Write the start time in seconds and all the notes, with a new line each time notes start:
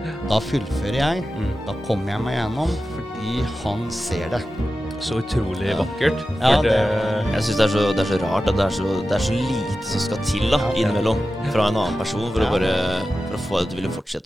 Already playing: D#3 F3 C4 D#4 F4 F5
0.21 C2 D#3 C4
0.46 C2 D#3 C4
0.70 C2 D#3 C4 D#4 D#5, taiko
0.95 C2 D#3 C4
1.19 C2 D#3 G3 C4 G4 G5
1.43 C2 D#3 C4, taiko
1.56 A3 A4 A5
1.66 C2 D#3 G3 C4 G4 G5
1.92 C2 D#3 C4
2.16 C2 D#3 A3 C4 A4 A5
2.40 C2 D#3 C4
2.51 G3 G4 G5
2.63 D#2 D#3 F#3 A#3 D#4 F#4 F#5, taiko
2.88 D#2 D#3 A#3
3.13 D#2 D#3 A#3
3.37 D#2 D#3 A#3, taiko
3.61 D#2 D#3 F#3 A#3 F4 F5
3.86 D#2 D#3 A#3
4.09 D#2 D#3 A#3
4.35 D#2 D#3 A#3
4.58 D#2 D#3 A#3 D#4 D#5, taiko
4.83 D#2 D#3 A#3
5.07 D#2 D#3 F#3 A#3 F#4 F#5
5.31 D#2 D#3 A#3, taiko
5.43 C4 C5 C6
5.56 D#2 D#3 A#3 A#4 A#5
5.80 D#2 D#3 A#3, taiko high
6.03 D#2 D#3 A#3 D#4 D#5 D#6, taiko mid
6.29 D#2 D#3 A#3, taiko low
6.51 G1 G2 D3 A#3 D4 G4 A#4 A#5, taiko
6.76 G1 G2 D3 A#3
7.01 G1 G2 D3 A#3
7.24 G1 G2 D3 A#3 D4 D5 D6, taiko
7.47 G1 G2 D3 A#3 D4 D5 D6
7.73 G1 G2 D3 A#3
7.96 G1 G2 D3 A#3
8.21 G1 G2 D3 A3 A#3 A4 A5
8.44 G1 G2 D3 A#3 A#4 A#5, taiko
8.69 G1 G2 D3 A#3
8.93 G1 G2 D3 A#3
9.16 G1 G2 D3 A#3 C4 C5 C6, taiko
9.41 G1 G2 D3 A#3 A#4 A#5
9.66 G1 G2 D3 A#3
9.91 G1 G2 D3 A#3
10.14 G1 G2 D3 A#3 D4 D5 D6
10.39 A#1 A#2 D3 A#3 C4 D4 F4 C5 C6, taiko
10.64 A#1 A#2 D3 A#3
10.87 A#1 A#2 D3 A#3 A#4 A#5
11.13 A#1 A#2 D3 A#3, taiko
11.36 A#1 A#2 D3 F3 A#3 F4 F5
11.62 A#1 A#2 D3 A#3
11.85 A#1 A#2 D3 G3 A#3 G4 G5
12.11 A#1 A#2 D3 A#3
12.23 A3 A4 A5
12.34 E1 E2 E3 G#3 B3 E4 B4 B5, taiko
12.60 E1 E2 E3 G#3
12.85 E1 E2 E3 G#3
13.10 E1 E2 E3 G#3, taiko
13.36 E1 E2 E3 G#3
13.60 E1 E2 E3 G#3, taiko mid
13.85 E1 E2 E3 G#3, taiko high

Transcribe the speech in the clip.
Da fullfører jeg. Mm. Da kommer jeg meg gjennom, fordi han ser det. Så utrolig vakkert. Ja, det det, Jeg syns det, er så- det er så rart at det er så, det er så lite som skal til da, Ja. innimellom fra en annen person for, Ja. å, bare, for å få deg til å ville fortsette.